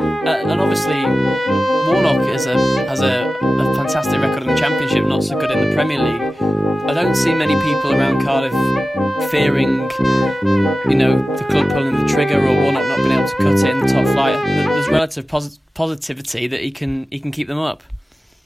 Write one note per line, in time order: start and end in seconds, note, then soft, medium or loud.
0.00 0.11 D#2 medium
0.00 0.23 G#4 medium
0.21 0.30 D#3 medium
0.21 0.30 C4 medium
0.21 0.42 G4 medium
0.41 0.77 G#1 loud
0.41 0.50 D#3 medium
0.41 0.51 C4 medium
0.41 1.06 G#4 medium
0.63 0.72 D#3 medium
0.63 0.71 C4 medium
0.83 0.93 D#3 medium
0.83 0.92 C4 medium
1.02 1.29 C2 loud
1.02 1.14 D#3 medium
1.02 1.12 C4 medium
1.02 1.50 B4 loud
1.25 1.36 D#3 medium
1.25 1.33 C4 medium
1.46 1.60 G2 medium
1.46 1.58 D#3 medium
1.46 1.56 C4 medium
1.46 1.93 C5 loud
1.67 1.76 C4 medium
1.72 1.80 D#3 medium
1.89 2.25 C2 medium
1.89 2.01 D#3 medium
1.89 1.98 C4 medium
1.89 2.14 D5 loud
2.12 2.22 D#3 medium
2.12 2.20 C4 medium
2.18 2.33 C5 loud
2.33 2.44 D#3 medium
2.33 2.41 C4 medium
2.33 2.55 B4 loud
2.53 2.78 C2 loud
2.53 2.62 D#3 soft
2.53 2.63 C4 medium
2.53 2.78 C5 loud
2.75 2.85 D#3 medium
2.75 2.84 C4 medium
2.75 3.00 D5 medium
2.97 3.10 G2 medium
2.97 3.07 D#3 medium
2.97 3.07 C4 medium
2.97 3.09 D#5 medium
3.09 3.42 B4 medium
3.20 3.30 D#3 medium
3.20 3.28 C4 medium
3.41 3.76 C2 loud
3.41 3.52 D#3 medium
3.41 3.50 C4 medium
3.41 3.86 C5 loud
3.64 3.73 D#3 medium
3.64 3.72 C4 medium
3.83 3.94 D#3 medium
3.83 3.91 C4 medium
3.83 4.04 D#5 medium
4.03 4.27 G#1 loud
4.03 4.13 D#3 medium
4.03 4.14 C4 medium
4.03 4.36 G#4 loud
4.26 4.35 D#3 soft
4.26 4.34 C4 medium
4.45 4.58 D#2 medium
4.45 4.57 D#3 medium
4.45 4.56 C4 medium
4.45 4.92 B4 loud
4.69 4.78 D#3 medium
4.69 4.78 C4 medium
4.89 5.25 G#1 loud
4.89 4.99 D#3 medium
4.89 4.98 C4 medium
4.89 5.13 C5 medium
5.12 5.21 D#3 medium
5.12 5.20 C4 medium
5.29 5.41 D#3 medium
5.29 5.39 C4 medium
5.29 5.35 F5 medium
5.34 5.55 D#5 loud
5.52 5.77 G#1 loud
5.52 5.62 D#3 medium
5.52 5.61 C4 medium
5.52 5.76 D5 loud
5.75 5.84 D#3 medium
5.75 5.85 C4 medium
5.75 5.98 C5 medium
5.96 6.09 D#2 medium
5.96 6.07 D#3 medium
5.96 6.06 C4 medium
5.96 6.18 G#4 medium
6.19 6.29 D#3 medium
6.19 6.27 C4 medium
6.19 6.28 G4 medium
6.39 6.74 G#1 loud
6.39 6.49 D#3 medium
6.39 6.49 C4 medium
6.39 7.05 G#4 medium
6.62 6.70 D#3 medium
6.62 6.72 C4 medium
6.82 6.90 D#3 medium
6.82 6.91 C4 medium
7.01 7.26 C2 loud
7.01 7.10 D#3 medium
7.01 7.13 C4 medium
7.01 7.44 B4 loud
7.26 7.34 D#3 medium
7.26 7.34 C4 medium
7.45 7.58 G2 medium
7.45 7.55 D#3 medium
7.45 7.57 C4 medium
7.45 7.92 C5 loud
7.68 7.76 D#3 medium
7.68 7.78 C4 medium
7.88 8.24 C2 loud
7.88 7.97 D#3 medium
7.88 7.99 C4 medium
7.88 8.13 D5 loud
8.10 8.18 D#3 medium
8.10 8.21 C4 medium
8.10 8.32 C5 medium
8.30 8.38 D#3 medium
8.30 8.40 C4 medium
8.30 8.54 B4 medium
8.51 8.75 C2 medium
8.51 8.60 D#3 medium
8.51 8.61 C4 medium
8.51 8.78 C5 loud
8.74 8.83 D#3 medium
8.74 8.82 C4 medium
8.74 8.99 D5 medium
8.95 9.07 G2 medium
8.95 9.04 D#3 medium
8.95 9.05 C4 medium
8.95 9.22 C5 medium
9.16 9.25 D#3 medium
9.16 9.25 C4 medium
9.21 9.39 B4 medium
9.35 9.72 C2 loud
9.35 9.46 D#3 medium
9.35 9.44 C4 medium
9.40 9.59 B4 medium
9.58 9.68 D#3 medium
9.58 9.66 C4 medium
9.58 9.82 B4 medium
9.78 9.87 D#3 medium
9.78 9.86 C4 soft
9.78 10.00 C5 medium
9.99 10.23 C2 loud
10.03 10.28 C5 loud
10.20 10.28 D#3 medium
10.20 10.29 C4 medium
10.27 10.44 B4 loud
10.42 10.66 G2 loud
10.42 10.58 C5 loud
10.57 10.89 B4 medium
10.64 10.72 D#3 medium
10.64 10.72 C4 medium
10.85 11.19 C2 loud
10.85 11.10 G4 medium
11.07 11.15 D#3 medium
11.07 11.16 C4 medium
11.07 11.28 G#4 medium
11.27 11.35 D#3 medium
11.27 11.35 C4 medium
11.27 11.53 G#4 medium
11.47 11.71 G1 loud
11.47 11.63 G4 loud
11.61 11.91 B4 loud
11.69 11.80 D3 medium
11.69 11.77 B3 medium
11.90 12.14 D2 loud
11.90 12.15 G#4 medium
12.11 12.22 D3 medium
12.11 12.20 B3 medium
12.11 12.33 G4 loud
12.33 12.67 G1 loud
12.33 12.78 G4 loud
12.55 12.63 D3 medium
12.55 12.63 B3 medium
12.76 12.84 D3 medium
12.76 12.83 B3 medium
12.76 12.99 B4 loud
12.96 13.20 C2 loud
12.96 13.19 C5 loud
13.17 13.27 D#3 medium
13.17 13.25 C4 medium
13.17 13.39 B4 loud
13.38 13.62 G2 loud
13.38 13.51 C5 loud
13.50 13.83 B4 loud
13.61 13.69 D#3 medium
13.61 13.69 C4 medium
13.81 14.15 C2 loud
13.81 14.03 G4 loud
14.03 14.11 D#3 medium
14.03 14.11 C4 medium
14.03 14.23 G#4 loud
14.23 14.32 D#3 medium
14.23 14.32 C4 medium
14.23 14.45 G#4 loud
14.43 14.67 G1 medium
14.43 14.68 G4 loud
14.67 14.76 D3 medium
14.67 14.75 B3 medium
14.67 14.90 B4 loud
14.88 14.99 D2 loud
14.88 14.99 D5 loud